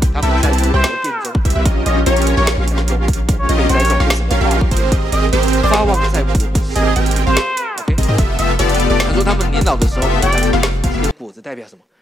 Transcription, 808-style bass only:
Already playing: C2
0.23 C2
0.43 C2
0.74 C2
1.45 C2
1.55 C2
1.65 A#1
1.86 A#1
2.06 A#1
2.37 A#1
2.57 A#1
3.49 A#1
3.69 A#1
4.00 A#1
4.31 A#1
4.41 A#1
4.71 G#1
4.92 G#1
5.12 G#1
5.33 G#1
5.63 G#1
5.84 G#1
6.76 G#1
6.96 G#1
7.27 G#1
7.98 G#1
8.08 G#2
8.18 F1
8.39 F1
8.59 F1
8.90 F1
9.10 F1
10.02 F1
10.23 F1
10.53 F1
10.84 F1
10.94 F1

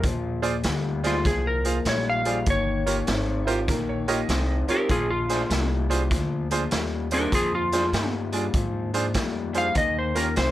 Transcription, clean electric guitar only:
0.04 A#2 F3
0.43 A#2 F3
0.64 A#2 G3
1.04 A#2 G3
1.25 A#2 F3
1.64 A#2 F3
1.86 A#2 G3
2.25 A#2 G3
2.47 D#3 A#3
2.86 D#3 A#3
3.07 D#3 C4
3.47 D#3 C4
3.68 D#3 A#3
4.08 D#3 A#3
4.29 D#3 C4
4.68 D#3 C4
4.89 A#2 F3
5.29 A#2 F3
5.50 A#2 G3
5.89 A#2 G3
6.11 A#2 F3
6.51 A#2 F3
6.71 A#2 G3
7.12 A#2 G3
7.32 A#2 F3
7.72 A#2 F3
7.93 A#2 G3
8.32 A#2 G3
8.54 A#2 F3
8.94 A#2 F3
9.15 A#2 G3
9.53 A#2 G3
9.75 D#3 A#3
10.16 D#3 A#3
10.36 D#3 C4

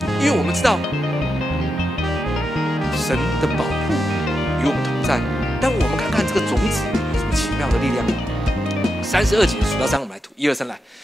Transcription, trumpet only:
0.07 G#4
2.03 G4
2.24 G#4
2.42 A#4
2.80 G4
2.98 G#4
3.16 A#4
3.55 G4
3.90 G4
4.27 F4
4.66 G4
5.06 F4
5.81 G#4
6.00 A#4
6.13 D5
6.21 C5
6.56 G#4
6.76 G4
6.93 F4
7.15 F4
7.32 D#4
7.70 G#4
9.64 G#4
9.82 A#4

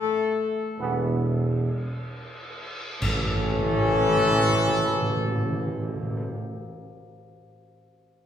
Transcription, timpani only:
Already playing: A2
3.01 A2
3.08 A2
3.15 A2
3.23 A2
3.30 A2
3.37 A2
3.44 A2
3.51 A2
3.58 A2
3.65 A2
3.72 A2
3.80 A2
3.87 A2
3.95 A2
4.02 A2
4.09 A2
4.17 A2
4.24 A2
4.31 A2
4.38 A2
4.46 A2
4.53 A2
4.59 A2
4.67 A2
4.74 A2
4.81 A2
4.88 A2
4.95 A2
5.02 A2
5.09 A2
5.17 A2
5.24 A2
5.31 A2
5.37 A2
5.44 A2
5.52 A2
5.59 A2
5.66 A2
5.73 A2
5.81 A2
5.88 A2
5.96 A2
6.03 A2
6.10 A2
6.17 A2

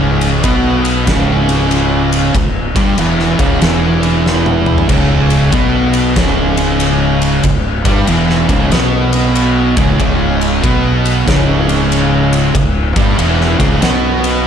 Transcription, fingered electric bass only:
Already playing: C#1
0.44 B1
1.08 C#1
2.34 C#1
2.76 G1
2.99 E1
3.39 C#1
3.62 E1
4.89 C#1
5.53 B1
6.16 C#1
7.44 C#1
7.85 G1
8.08 E1
8.49 C#1
8.72 B1
9.77 C#1
10.00 C#1
10.63 B1
11.28 C#1
12.55 C#1
12.96 G1
13.19 E1
13.60 C#1
13.81 B1

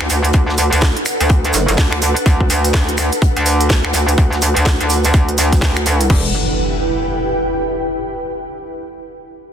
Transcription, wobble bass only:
0.00 D2
0.10 D2
0.34 D2
0.72 D2
1.21 D2
1.54 F#1
1.69 F#1
1.78 D2
2.26 D2
2.50 D2
2.74 D2
3.37 D2
3.85 D2
3.94 D2
4.18 D2
4.57 D2
4.81 D2
5.14 D2
5.62 D2
6.10 E1

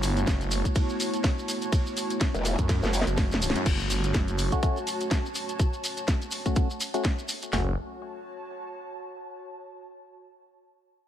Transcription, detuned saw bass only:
Already playing: G1
0.27 F#1
2.59 F#2
3.07 F#1
3.56 F#2
3.66 F#1
3.80 G1
4.14 F#1
7.53 F#1

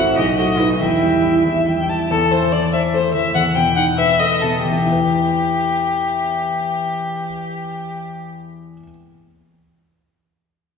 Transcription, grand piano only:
Already playing: A1 A3 F#4 C5
0.17 B1
0.38 A3
0.60 D#4 B4
0.81 E2
1.03 G3
1.24 E4
1.45 E2
1.67 G3
1.89 E4
2.11 E2
2.32 E3
2.53 E4
2.73 C5
2.94 A3
3.14 E3
3.35 E2
3.56 B2
3.76 D#4
3.98 B4
4.20 A3
4.43 B2
4.65 E2
4.72 E3
4.78 B3
4.86 E4
4.92 B4
4.99 E5

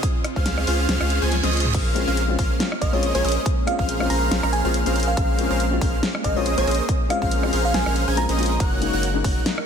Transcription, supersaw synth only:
0.36 C#4 F4 G#4 C5 F5
0.67 C#4 F4 G#4 C5 F5
0.89 C#4 F4 G#4 C5 F5
1.01 C#4 F4 G#4 C5 F5
1.22 C#4 F4 G#4 C5 G#5
1.43 C#4 F4 G#4 C5 D#5
1.74 C#4 G#4 A#4 C5 F5
2.07 C#4 G#4 A#4 C5 F5
2.39 C#4 G#4 A#4 C5 F5
2.82 C#4 G#4 A#4 C5 F5
2.93 C#4 G#4 A#4 C5 D#5
3.15 C#4 G#4 A#4 C5 G#5
3.24 C#4 G#4 A#4 C5 D#5
3.79 C#4 G#4 A#4 C5 F5
4.10 C#4 G#4 A#4 C5 F5
4.31 C#4 G#4 A#4 C5 F5
4.43 C#4 G#4 A#4 C5 F5
4.65 C#4 G#4 A#4 C5 F5
4.86 C#4 G#4 A#4 C5 F5
5.17 C#4 G#4 A#4 C5 F5
5.50 C#4 G#4 A#4 C5 F5
5.81 C#4 G#4 A#4 C5 F5
6.24 C#4 G#4 A#4 C5 F5
6.36 C#4 G#4 A#4 C5 D#5
6.58 C#4 G#4 A#4 C5 G#5
6.67 C#4 G#4 A#4 C5 D#5
7.22 C#4 G#4 A#4 C5 F5
7.53 C#4 G#4 A#4 C5 F5
7.74 C#4 G#4 A#4 C5 F5
7.86 C#4 G#4 A#4 C5 F5
8.08 C#4 G#4 A#4 C5 G#5
8.29 C#4 G#4 A#4 C5 D#5
8.60 D#4 F#4 A#4 C#5 F#5
8.93 D#4 F#4 A#4 C#5 F#5
9.24 D#4 F#4 A#4 C#5 F#5

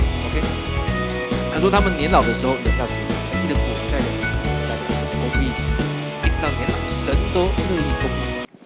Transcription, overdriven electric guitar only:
Already playing: E2 B2 E3 G#3 B3 G#4
0.21 E3 G#3 B3 G#4
0.44 E3 G#3 B3 G#4
0.66 E3 G#3 B3 G#4
0.88 B2 F#3 B3 D#4 F#4
1.10 B3 D#4 F#4
1.32 B2 F#3 B3 D#4 F#4
1.99 B3 D#4 F#4
2.22 F#3 B3 D#4 F#4
2.44 B3 D#4 F#4
2.66 A2 E3 A3 C#4 E4
2.89 A3 C#4 E4
3.11 A2 E3 A3 C#4 E4
3.76 A3 C#4 E4
4.00 E3 A3 C#4 E4
4.22 A3 C#4 E4
4.44 D3 A3 D4 F#4
4.67 A3 D4 F#4
4.89 D3 A3 D4 F#4
5.56 A3 D4 F#4
5.78 D3 A3 D4 F#4
6.00 A3 D4 F#4
6.23 E2 B2 E3 G#3 B3 G#4
6.44 G#3 B3 G#4
6.49 E3
6.67 E2 B2 E3 G#3 B3 G#4
7.34 E3 G#3 B3 G#4
7.56 E3 G#3 B3 G#4
7.78 E3 G#3 B3 G#4
8.00 B2 F#3 B3 D#4 F#4
8.21 B3 D#4 F#4

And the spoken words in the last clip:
OK，他说他们年老的时候，人要结果还记得果子代表什么？代表神的供应。”一直到年老，神都乐意供应你，